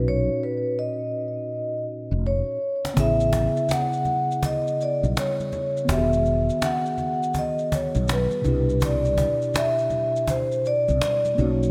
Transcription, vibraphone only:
0.08 0.40 C#5 medium
0.43 0.76 B4 medium
0.79 1.84 D#5 medium
2.27 3.00 C#5 loud
3.00 3.68 E5 loud
3.72 4.40 F#5 loud
4.45 4.82 D#5 loud
4.83 4.98 D5 medium
5.19 5.93 C#5 loud
5.91 6.66 E5 loud
6.64 7.39 F#5 loud
7.39 7.75 D#5 loud
7.75 8.11 C#5 medium
8.12 8.86 B4 medium
8.85 9.59 D5 loud
9.57 10.32 E5 medium
10.30 10.67 C5 medium
10.67 11.41 D5 loud
11.40 11.71 C#5 medium

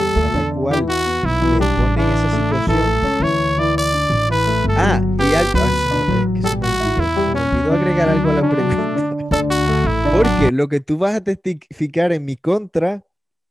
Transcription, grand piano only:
0.00 0.13 G3 medium
0.00 0.13 G4 medium
0.16 0.30 A3 medium
0.16 0.31 A4 medium
0.34 0.64 D3 medium
0.34 0.63 D4 medium
0.70 0.99 E3 medium
0.70 1.00 E4 medium
1.05 1.35 B3 medium
1.05 1.35 B4 medium
1.41 1.56 E3 medium
1.41 1.56 E4 medium
1.59 1.89 G3 medium
1.59 1.89 G4 medium
1.96 2.25 E3 medium
1.96 2.25 E4 medium
2.32 2.61 A3 medium
2.32 2.61 A4 medium
2.68 2.82 E3 medium
2.68 2.83 E4 medium
2.86 3.00 A3 medium
2.86 3.00 A4 medium
3.04 3.18 C#4 medium
3.04 3.18 C#5 medium
3.21 3.51 E3 medium
3.21 3.51 E4 medium
3.57 3.86 E3 medium
3.57 3.87 E4 medium
3.93 4.22 D4 medium
3.93 4.22 D5 medium
4.29 4.44 E3 medium
4.29 4.44 E4 medium
4.47 4.76 A3 medium
4.47 4.76 A4 medium
4.83 5.12 F#3 medium
4.83 5.12 F#4 medium
5.19 5.48 B3 medium
5.19 5.48 B4 medium
5.54 5.68 F#3 medium
5.54 5.69 F#4 medium
5.91 6.05 D4 medium
5.91 6.05 D5 medium
6.08 6.37 F#3 medium
6.08 6.37 F#4 medium
6.43 6.73 G3 medium
6.43 6.73 G4 medium
6.80 7.09 E4 medium
6.80 7.09 E5 medium
7.16 7.31 G3 medium
7.16 7.31 G4 medium
7.34 7.63 C#4 medium
7.34 7.63 C#5 medium
7.70 7.99 D3 medium
7.70 8.00 D4 medium
8.06 8.35 F#3 medium
8.06 8.35 F#4 medium
8.41 8.56 D3 medium
8.41 8.56 D4 medium
8.59 8.74 F#3 medium
8.59 8.74 F#4 medium
8.78 8.92 A3 medium
8.78 8.93 A4 medium
8.95 9.25 D3 medium
8.95 9.25 D4 medium
9.32 9.61 D3 medium
9.32 9.61 D4 medium
9.32 9.61 D5 medium
9.68 9.97 A3 medium
9.68 9.98 A4 medium
9.68 9.98 A5 medium
10.05 10.19 D3 medium
10.05 10.19 D4 medium
10.05 10.19 D5 medium
10.23 10.49 F#3 medium
10.23 10.49 F#4 medium
10.23 10.49 F#5 medium

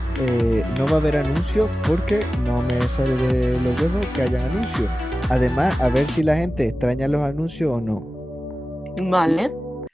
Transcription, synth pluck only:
0.16 0.24 C#4 medium
0.28 0.39 E4 medium
0.40 0.48 C#4 medium
0.52 0.57 E4 medium
1.12 1.17 F#4 medium
1.25 1.36 A4 medium
1.49 1.54 F#4 medium
1.85 1.93 E4 loud
2.09 2.17 C#4 medium
2.21 2.33 E4 medium
2.33 2.42 B3 medium
2.46 2.50 D4 medium
3.06 3.11 E4 medium
3.18 3.30 G4 medium
3.42 3.47 E4 medium
3.78 3.87 D4 loud
4.03 4.11 B3 medium
4.15 4.26 D4 medium
4.27 4.35 B3 medium
4.39 4.44 D4 medium
4.99 5.04 E4 medium
5.12 5.23 G4 medium
5.36 5.41 E4 medium
5.72 5.84 B3 medium
5.84 5.92 E4 loud
5.96 6.05 E4 medium
6.09 6.17 E4 medium

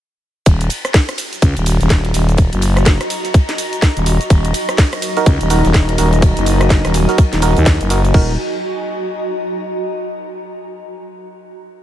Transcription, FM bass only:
0.46 0.69 D#1 loud
1.42 1.54 C#2 loud
1.57 1.78 D#1 loud
1.81 2.13 D#1 loud
2.14 2.50 D#1 loud
2.53 2.98 F#1 loud
3.97 4.18 D#1 loud
4.30 4.53 D#1 loud
5.26 5.38 C#2 medium
5.41 5.62 D#1 loud
5.65 5.97 D#1 loud
5.98 6.34 D#1 loud
6.37 6.82 F#1 loud
6.85 7.06 D#1 loud
7.33 7.54 D#1 loud
7.57 7.78 D#2 loud
7.81 8.13 F#1 medium
8.14 8.37 D#1 loud

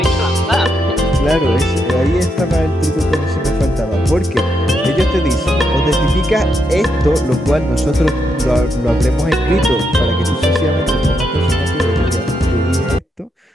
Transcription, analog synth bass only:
0.04 0.44 F2 medium
0.51 0.90 F2 loud
0.97 1.37 F1 medium
1.44 1.83 F2 loud
1.89 2.29 F2 medium
2.51 2.91 F2 medium
2.99 3.37 F2 loud
3.44 3.84 F1 medium
3.92 4.30 F2 loud
4.37 4.77 F2 medium
4.99 5.38 C#2 medium
5.46 5.85 C#2 loud
5.92 6.31 G#1 medium
6.39 6.78 C#2 loud
6.85 7.24 C#2 medium
7.46 7.86 B1 medium
7.94 8.32 B1 loud
8.39 8.79 F#1 loud
8.87 9.25 B1 loud
9.32 9.72 B1 medium
9.94 10.33 F2 medium
10.42 10.80 F2 loud
10.87 11.26 F1 medium
11.35 11.73 F2 medium
11.80 12.19 F2 medium
12.41 12.81 F2 medium
12.89 12.98 F2 loud

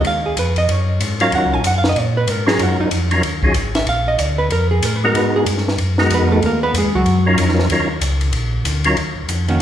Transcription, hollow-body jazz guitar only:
0.07 0.25 F5 loud
0.26 0.37 G#4 medium
0.39 0.57 B4 medium
0.58 0.72 D#5 loud
0.72 1.21 C#5 medium
1.22 1.33 F5 loud
1.35 1.54 F#5 medium
1.54 1.65 G#5 loud
1.67 1.76 F#5 loud
1.78 1.87 F5 medium
1.89 2.00 D#5 medium
2.00 2.17 C#5 medium
2.17 2.30 B4 medium
2.30 2.48 A#4 medium
2.49 2.60 G#4 loud
2.63 2.80 F#4 medium
2.81 2.88 D#4 medium
3.75 3.87 E5 loud
3.89 4.07 F5 loud
4.08 4.21 D#5 loud
4.21 4.39 D5 medium
4.38 4.50 B4 loud
4.52 4.71 A#4 medium
4.71 4.85 G#4 medium
4.85 4.96 A#4 medium
4.96 5.05 B4 loud
5.06 5.18 A#4 medium
5.18 5.35 B4 loud
5.36 5.43 G#4 loud
6.14 6.32 B3 medium
6.14 6.31 B4 loud
6.31 6.43 A3 medium
6.31 6.43 A4 medium
6.46 6.63 A#3 medium
6.46 6.63 A#4 medium
6.63 6.75 B3 medium
6.63 6.74 B4 loud
6.77 6.95 G#3 medium
6.77 6.95 G#4 medium
6.95 7.36 F#3 medium
6.95 7.36 F#4 loud
9.48 9.62 D#3 medium
9.48 9.62 A#3 medium
9.48 9.62 C#4 medium
9.48 9.62 F#4 medium

